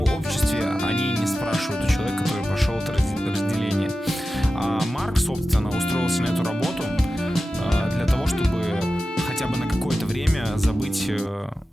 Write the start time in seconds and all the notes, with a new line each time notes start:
0.06 G1 C4, kick, closed hi-hat
0.24 G1 D4 E4, closed hi-hat
0.31 C4
0.37 D4
0.42 D2 D4, kick, closed hi-hat
0.60 G2 D4 E4, closed hi-hat
0.78 G2 C4 F4, closed hi-hat
0.96 D4, closed hi-hat
1.15 G2 E4, closed hi-hat
1.33 D4, closed hi-hat
1.51 C4 E4, snare, closed hi-hat
1.70 D4, closed hi-hat
1.80 C2
1.88 B3 D4, kick, closed hi-hat
2.07 G2, closed hi-hat
2.25 C4 D4, snare, closed hi-hat
2.43 G1 D4 F4, closed hi-hat
2.62 G1, kick, closed hi-hat
2.79 G1 D4, closed hi-hat
2.98 D2 C4, kick, closed hi-hat
3.15 G2 F4, closed hi-hat
3.34 G2 D4, closed hi-hat
3.53 E4 G4, closed hi-hat
3.71 G2 D4 F4, closed hi-hat
3.89 E4, closed hi-hat
4.07 C4 D4, snare, closed hi-hat
4.25 C4, snare, closed hi-hat
4.34 C2
4.43 D4, kick, closed hi-hat
4.61 G2 F4, closed hi-hat
4.80 snare, closed hi-hat
4.98 G1 F4, snare, closed hi-hat
5.16 F1 F4, kick, closed hi-hat
5.34 F1 E4, closed hi-hat
5.52 C2 D4, kick, closed hi-hat
5.70 F2 D4 F4, closed hi-hat
5.88 F2 C4, closed hi-hat
6.07 D4, snare, closed hi-hat
6.25 F2 E4, closed hi-hat
6.43 D4, closed hi-hat
6.62 C4 E4, snare, closed hi-hat
6.80 D4, snare, closed hi-hat
6.89 A1
6.98 C4 D4, kick, closed hi-hat
7.17 F2 D4, closed hi-hat
7.28 F4
7.35 D4 E4, snare, closed hi-hat
7.53 F1 E4, snare, closed hi-hat
7.70 F1 F4, kick, closed hi-hat
7.80 D4
7.90 F1 C4, closed hi-hat
8.08 C2 E4, kick, closed hi-hat
8.26 F2 E4 F4, kick, closed hi-hat
8.32 G4
8.37 F4
8.44 F2 C4 E4, kick, closed hi-hat
8.62 G4, closed hi-hat
8.73 G4
8.80 F2 F4 A4, closed hi-hat
8.99 E4, closed hi-hat
9.17 D4, snare, closed hi-hat
9.36 C4, closed hi-hat
9.45 A1
9.54 D4, closed hi-hat
9.72 B1 F4, kick, closed hi-hat
9.90 A1, snare, closed hi-hat
10.08 G1 F4, closed hi-hat
10.27 G1 G4, kick, closed hi-hat, shaker
10.45 G1 E4, snare, closed hi-hat
10.63 D2 D4, kick, closed hi-hat
10.82 G2 D4, closed hi-hat, shaker
11.00 G2 C4, closed hi-hat
11.18 D4, closed hi-hat, shaker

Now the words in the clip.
обществе они не спрашивают у человека, который прошел это разделение. А Марк, собственно, устроился на эту работу э, для того, чтобы хотя бы на какое-то время забыть э,